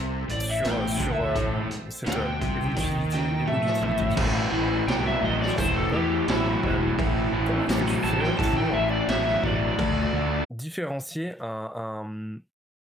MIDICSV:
0, 0, Header, 1, 8, 480
1, 0, Start_track
1, 0, Key_signature, 0, "minor"
1, 0, Tempo, 701754
1, 925, Time_signature, 4, 2, 24, 8
1, 7151, End_track
2, 0, Start_track
2, 0, Title_t, "Electric slide guitar"
2, 0, Program_c, 0, 29
2, 216, Note_on_c, 0, 74, 87
2, 326, Note_off_c, 0, 74, 0
2, 349, Note_on_c, 0, 76, 84
2, 453, Note_off_c, 0, 76, 0
2, 463, Note_on_c, 0, 79, 97
2, 778, Note_off_c, 0, 79, 0
2, 778, Note_on_c, 0, 76, 97
2, 921, Note_off_c, 0, 76, 0
2, 1421, Note_on_c, 0, 79, 76
2, 2115, Note_off_c, 0, 79, 0
2, 2143, Note_on_c, 0, 79, 88
2, 2370, Note_off_c, 0, 79, 0
2, 2377, Note_on_c, 0, 76, 92
2, 2841, Note_off_c, 0, 76, 0
2, 3341, Note_on_c, 0, 79, 97
2, 3453, Note_off_c, 0, 79, 0
2, 3468, Note_on_c, 0, 76, 84
2, 3577, Note_off_c, 0, 76, 0
2, 3592, Note_on_c, 0, 75, 86
2, 3699, Note_off_c, 0, 75, 0
2, 3706, Note_on_c, 0, 74, 88
2, 3815, Note_off_c, 0, 74, 0
2, 3818, Note_on_c, 0, 72, 86
2, 3932, Note_off_c, 0, 72, 0
2, 3943, Note_on_c, 0, 69, 84
2, 4054, Note_off_c, 0, 69, 0
2, 4062, Note_on_c, 0, 67, 81
2, 4290, Note_off_c, 0, 67, 0
2, 4296, Note_on_c, 0, 64, 102
2, 5225, Note_off_c, 0, 64, 0
2, 5496, Note_on_c, 0, 81, 104
2, 5609, Note_off_c, 0, 81, 0
2, 5614, Note_on_c, 0, 79, 91
2, 5728, Note_off_c, 0, 79, 0
2, 5732, Note_on_c, 0, 81, 99
2, 5846, Note_off_c, 0, 81, 0
2, 5859, Note_on_c, 0, 79, 83
2, 5970, Note_off_c, 0, 79, 0
2, 5976, Note_on_c, 0, 76, 91
2, 6088, Note_off_c, 0, 76, 0
2, 6091, Note_on_c, 0, 74, 92
2, 6205, Note_off_c, 0, 74, 0
2, 6219, Note_on_c, 0, 76, 104
2, 6445, Note_off_c, 0, 76, 0
2, 6466, Note_on_c, 0, 74, 96
2, 7151, Note_off_c, 0, 74, 0
2, 7151, End_track
3, 0, Start_track
3, 0, Title_t, "Tonewheel organ"
3, 0, Program_c, 1, 16
3, 0, Note_on_c, 1, 60, 62
3, 0, Note_on_c, 1, 64, 65
3, 0, Note_on_c, 1, 69, 63
3, 0, Note_on_c, 1, 72, 64
3, 896, Note_off_c, 1, 69, 0
3, 897, Note_off_c, 1, 60, 0
3, 899, Note_off_c, 1, 64, 0
3, 900, Note_off_c, 1, 72, 0
3, 913, Note_on_c, 1, 60, 58
3, 914, Note_on_c, 1, 69, 63
3, 914, Note_on_c, 1, 76, 61
3, 922, Note_on_c, 1, 72, 64
3, 2827, Note_off_c, 1, 60, 0
3, 2827, Note_off_c, 1, 69, 0
3, 2827, Note_off_c, 1, 76, 0
3, 2831, Note_off_c, 1, 72, 0
3, 2843, Note_on_c, 1, 60, 69
3, 2845, Note_on_c, 1, 72, 72
3, 2851, Note_on_c, 1, 69, 64
3, 2852, Note_on_c, 1, 64, 71
3, 4747, Note_off_c, 1, 60, 0
3, 4749, Note_off_c, 1, 72, 0
3, 4752, Note_off_c, 1, 64, 0
3, 4752, Note_off_c, 1, 69, 0
3, 4771, Note_on_c, 1, 72, 67
3, 4773, Note_on_c, 1, 60, 69
3, 4773, Note_on_c, 1, 69, 72
3, 4774, Note_on_c, 1, 64, 73
3, 6666, Note_off_c, 1, 72, 0
3, 6667, Note_off_c, 1, 60, 0
3, 6667, Note_off_c, 1, 69, 0
3, 6668, Note_off_c, 1, 64, 0
3, 6693, Note_on_c, 1, 69, 71
3, 6693, Note_on_c, 1, 74, 73
3, 6696, Note_on_c, 1, 65, 68
3, 6698, Note_on_c, 1, 62, 68
3, 7151, Note_off_c, 1, 62, 0
3, 7151, Note_off_c, 1, 65, 0
3, 7151, Note_off_c, 1, 69, 0
3, 7151, Note_off_c, 1, 74, 0
3, 7151, End_track
4, 0, Start_track
4, 0, Title_t, "Overdriven electric guitar"
4, 0, Program_c, 2, 29
4, 0, Note_on_c, 2, 48, 98
4, 190, Note_off_c, 2, 48, 0
4, 196, Note_on_c, 2, 45, 65
4, 392, Note_off_c, 2, 45, 0
4, 438, Note_on_c, 2, 45, 94
4, 670, Note_off_c, 2, 45, 0
4, 673, Note_on_c, 2, 50, 91
4, 912, Note_off_c, 2, 50, 0
4, 922, Note_on_c, 2, 45, 96
4, 1155, Note_off_c, 2, 45, 0
4, 1405, Note_on_c, 2, 50, 100
4, 1640, Note_off_c, 2, 50, 0
4, 1644, Note_on_c, 2, 48, 95
4, 1880, Note_off_c, 2, 48, 0
4, 1884, Note_on_c, 2, 51, 92
4, 2361, Note_off_c, 2, 51, 0
4, 2366, Note_on_c, 2, 57, 97
4, 2602, Note_off_c, 2, 57, 0
4, 2606, Note_on_c, 2, 45, 87
4, 2835, Note_off_c, 2, 45, 0
4, 2844, Note_on_c, 2, 45, 83
4, 2851, Note_on_c, 2, 52, 93
4, 3064, Note_off_c, 2, 45, 0
4, 3068, Note_off_c, 2, 52, 0
4, 3088, Note_on_c, 2, 45, 74
4, 3090, Note_on_c, 2, 52, 76
4, 3306, Note_off_c, 2, 45, 0
4, 3307, Note_off_c, 2, 52, 0
4, 3332, Note_on_c, 2, 45, 88
4, 3336, Note_on_c, 2, 54, 85
4, 3548, Note_off_c, 2, 45, 0
4, 3550, Note_off_c, 2, 54, 0
4, 3571, Note_on_c, 2, 45, 77
4, 3575, Note_on_c, 2, 54, 90
4, 3788, Note_off_c, 2, 45, 0
4, 3790, Note_off_c, 2, 54, 0
4, 3818, Note_on_c, 2, 45, 85
4, 3819, Note_on_c, 2, 52, 97
4, 4031, Note_off_c, 2, 45, 0
4, 4031, Note_off_c, 2, 52, 0
4, 4054, Note_on_c, 2, 45, 78
4, 4058, Note_on_c, 2, 52, 82
4, 4269, Note_off_c, 2, 45, 0
4, 4271, Note_off_c, 2, 52, 0
4, 4294, Note_on_c, 2, 45, 84
4, 4299, Note_on_c, 2, 54, 102
4, 4509, Note_off_c, 2, 45, 0
4, 4511, Note_off_c, 2, 54, 0
4, 4535, Note_on_c, 2, 45, 69
4, 4537, Note_on_c, 2, 54, 79
4, 4749, Note_off_c, 2, 45, 0
4, 4750, Note_off_c, 2, 54, 0
4, 4773, Note_on_c, 2, 45, 82
4, 4776, Note_on_c, 2, 52, 88
4, 4987, Note_off_c, 2, 45, 0
4, 4989, Note_off_c, 2, 52, 0
4, 5011, Note_on_c, 2, 45, 67
4, 5016, Note_on_c, 2, 52, 83
4, 5226, Note_off_c, 2, 45, 0
4, 5228, Note_off_c, 2, 52, 0
4, 5254, Note_on_c, 2, 45, 88
4, 5256, Note_on_c, 2, 54, 96
4, 5467, Note_off_c, 2, 45, 0
4, 5468, Note_off_c, 2, 54, 0
4, 5490, Note_on_c, 2, 45, 72
4, 5495, Note_on_c, 2, 54, 89
4, 5705, Note_off_c, 2, 45, 0
4, 5707, Note_off_c, 2, 54, 0
4, 5730, Note_on_c, 2, 45, 84
4, 5732, Note_on_c, 2, 52, 89
4, 5944, Note_off_c, 2, 45, 0
4, 5945, Note_off_c, 2, 52, 0
4, 5968, Note_on_c, 2, 45, 76
4, 5971, Note_on_c, 2, 52, 93
4, 6183, Note_off_c, 2, 45, 0
4, 6185, Note_off_c, 2, 52, 0
4, 6208, Note_on_c, 2, 45, 77
4, 6212, Note_on_c, 2, 54, 98
4, 6423, Note_off_c, 2, 45, 0
4, 6425, Note_off_c, 2, 54, 0
4, 6453, Note_on_c, 2, 45, 76
4, 6453, Note_on_c, 2, 54, 79
4, 6665, Note_off_c, 2, 45, 0
4, 6665, Note_off_c, 2, 54, 0
4, 6690, Note_on_c, 2, 50, 75
4, 6692, Note_on_c, 2, 57, 93
4, 6903, Note_off_c, 2, 50, 0
4, 6903, Note_off_c, 2, 57, 0
4, 6932, Note_on_c, 2, 50, 84
4, 6935, Note_on_c, 2, 57, 82
4, 7143, Note_off_c, 2, 50, 0
4, 7145, Note_off_c, 2, 57, 0
4, 7151, End_track
5, 0, Start_track
5, 0, Title_t, "Fingered electric bass"
5, 0, Program_c, 3, 33
5, 0, Note_on_c, 3, 36, 85
5, 174, Note_off_c, 3, 36, 0
5, 194, Note_on_c, 3, 33, 70
5, 422, Note_off_c, 3, 33, 0
5, 441, Note_on_c, 3, 33, 89
5, 666, Note_off_c, 3, 33, 0
5, 687, Note_on_c, 3, 38, 77
5, 910, Note_off_c, 3, 38, 0
5, 928, Note_on_c, 3, 33, 90
5, 1151, Note_off_c, 3, 33, 0
5, 1414, Note_on_c, 3, 38, 85
5, 1635, Note_off_c, 3, 38, 0
5, 1653, Note_on_c, 3, 36, 83
5, 1875, Note_off_c, 3, 36, 0
5, 1895, Note_on_c, 3, 39, 90
5, 2346, Note_off_c, 3, 39, 0
5, 2383, Note_on_c, 3, 45, 87
5, 2601, Note_off_c, 3, 45, 0
5, 2612, Note_on_c, 3, 33, 80
5, 2835, Note_off_c, 3, 33, 0
5, 2857, Note_on_c, 3, 33, 95
5, 3039, Note_off_c, 3, 33, 0
5, 3091, Note_on_c, 3, 33, 92
5, 3276, Note_off_c, 3, 33, 0
5, 3330, Note_on_c, 3, 36, 83
5, 3515, Note_off_c, 3, 36, 0
5, 3574, Note_on_c, 3, 33, 88
5, 3757, Note_off_c, 3, 33, 0
5, 3820, Note_on_c, 3, 28, 96
5, 4001, Note_off_c, 3, 28, 0
5, 4054, Note_on_c, 3, 40, 85
5, 4237, Note_off_c, 3, 40, 0
5, 4295, Note_on_c, 3, 33, 94
5, 4477, Note_off_c, 3, 33, 0
5, 4540, Note_on_c, 3, 28, 77
5, 4720, Note_off_c, 3, 28, 0
5, 4781, Note_on_c, 3, 33, 94
5, 4961, Note_off_c, 3, 33, 0
5, 5012, Note_on_c, 3, 33, 92
5, 5195, Note_off_c, 3, 33, 0
5, 5254, Note_on_c, 3, 33, 87
5, 5436, Note_off_c, 3, 33, 0
5, 5497, Note_on_c, 3, 33, 83
5, 5677, Note_off_c, 3, 33, 0
5, 5737, Note_on_c, 3, 33, 96
5, 5917, Note_off_c, 3, 33, 0
5, 5970, Note_on_c, 3, 33, 85
5, 6152, Note_off_c, 3, 33, 0
5, 6211, Note_on_c, 3, 33, 90
5, 6393, Note_off_c, 3, 33, 0
5, 6452, Note_on_c, 3, 33, 86
5, 6633, Note_off_c, 3, 33, 0
5, 6695, Note_on_c, 3, 38, 101
5, 6874, Note_off_c, 3, 38, 0
5, 6929, Note_on_c, 3, 38, 94
5, 7110, Note_off_c, 3, 38, 0
5, 7151, End_track
6, 0, Start_track
6, 0, Title_t, "Muted fingered electric bass strokes"
6, 1174, Note_on_c, 9, 29, 39
6, 1242, Note_off_c, 9, 29, 0
6, 7151, End_track
7, 0, Start_track
7, 0, Title_t, "Muted overdriven electric guitar strokes"
7, 1163, Note_on_c, 9, 29, 53
7, 1231, Note_off_c, 9, 29, 0
7, 7151, End_track
8, 0, Start_track
8, 0, Title_t, "Drums"
8, 201, Note_on_c, 9, 42, 55
8, 269, Note_off_c, 9, 42, 0
8, 442, Note_on_c, 9, 42, 76
8, 450, Note_on_c, 9, 38, 102
8, 510, Note_off_c, 9, 42, 0
8, 518, Note_off_c, 9, 38, 0
8, 683, Note_on_c, 9, 42, 53
8, 685, Note_on_c, 9, 36, 96
8, 751, Note_off_c, 9, 42, 0
8, 753, Note_off_c, 9, 36, 0
8, 927, Note_on_c, 9, 36, 103
8, 928, Note_on_c, 9, 42, 82
8, 996, Note_off_c, 9, 36, 0
8, 996, Note_off_c, 9, 42, 0
8, 1169, Note_on_c, 9, 42, 58
8, 1237, Note_off_c, 9, 42, 0
8, 1410, Note_on_c, 9, 42, 72
8, 1418, Note_on_c, 9, 38, 92
8, 1478, Note_off_c, 9, 42, 0
8, 1487, Note_off_c, 9, 38, 0
8, 1652, Note_on_c, 9, 36, 92
8, 1652, Note_on_c, 9, 42, 59
8, 1720, Note_off_c, 9, 36, 0
8, 1720, Note_off_c, 9, 42, 0
8, 1891, Note_on_c, 9, 42, 81
8, 1893, Note_on_c, 9, 36, 94
8, 1959, Note_off_c, 9, 42, 0
8, 1962, Note_off_c, 9, 36, 0
8, 2133, Note_on_c, 9, 42, 58
8, 2141, Note_on_c, 9, 38, 29
8, 2201, Note_off_c, 9, 42, 0
8, 2209, Note_off_c, 9, 38, 0
8, 2376, Note_on_c, 9, 48, 59
8, 2444, Note_off_c, 9, 48, 0
8, 2503, Note_on_c, 9, 38, 56
8, 2571, Note_off_c, 9, 38, 0
8, 2616, Note_on_c, 9, 45, 76
8, 2685, Note_off_c, 9, 45, 0
8, 2736, Note_on_c, 9, 36, 72
8, 2804, Note_off_c, 9, 36, 0
8, 2852, Note_on_c, 9, 49, 126
8, 2852, Note_on_c, 9, 57, 61
8, 2856, Note_on_c, 9, 36, 112
8, 2921, Note_off_c, 9, 49, 0
8, 2921, Note_off_c, 9, 57, 0
8, 2924, Note_off_c, 9, 36, 0
8, 3340, Note_on_c, 9, 57, 54
8, 3348, Note_on_c, 9, 38, 100
8, 3408, Note_off_c, 9, 57, 0
8, 3416, Note_off_c, 9, 38, 0
8, 3708, Note_on_c, 9, 38, 33
8, 3777, Note_off_c, 9, 38, 0
8, 3818, Note_on_c, 9, 36, 110
8, 3818, Note_on_c, 9, 57, 57
8, 3886, Note_off_c, 9, 36, 0
8, 3886, Note_off_c, 9, 57, 0
8, 4296, Note_on_c, 9, 57, 63
8, 4305, Note_on_c, 9, 38, 120
8, 4365, Note_off_c, 9, 57, 0
8, 4373, Note_off_c, 9, 38, 0
8, 4538, Note_on_c, 9, 36, 81
8, 4606, Note_off_c, 9, 36, 0
8, 4779, Note_on_c, 9, 36, 121
8, 4782, Note_on_c, 9, 57, 60
8, 4847, Note_off_c, 9, 36, 0
8, 4850, Note_off_c, 9, 57, 0
8, 5259, Note_on_c, 9, 57, 57
8, 5267, Note_on_c, 9, 38, 106
8, 5328, Note_off_c, 9, 57, 0
8, 5336, Note_off_c, 9, 38, 0
8, 5631, Note_on_c, 9, 38, 31
8, 5699, Note_off_c, 9, 38, 0
8, 5738, Note_on_c, 9, 36, 111
8, 5742, Note_on_c, 9, 57, 63
8, 5806, Note_off_c, 9, 36, 0
8, 5810, Note_off_c, 9, 57, 0
8, 6215, Note_on_c, 9, 57, 67
8, 6223, Note_on_c, 9, 38, 110
8, 6283, Note_off_c, 9, 57, 0
8, 6292, Note_off_c, 9, 38, 0
8, 6345, Note_on_c, 9, 38, 31
8, 6414, Note_off_c, 9, 38, 0
8, 6454, Note_on_c, 9, 36, 86
8, 6522, Note_off_c, 9, 36, 0
8, 6694, Note_on_c, 9, 36, 114
8, 6695, Note_on_c, 9, 57, 67
8, 6763, Note_off_c, 9, 36, 0
8, 6763, Note_off_c, 9, 57, 0
8, 7151, End_track
0, 0, End_of_file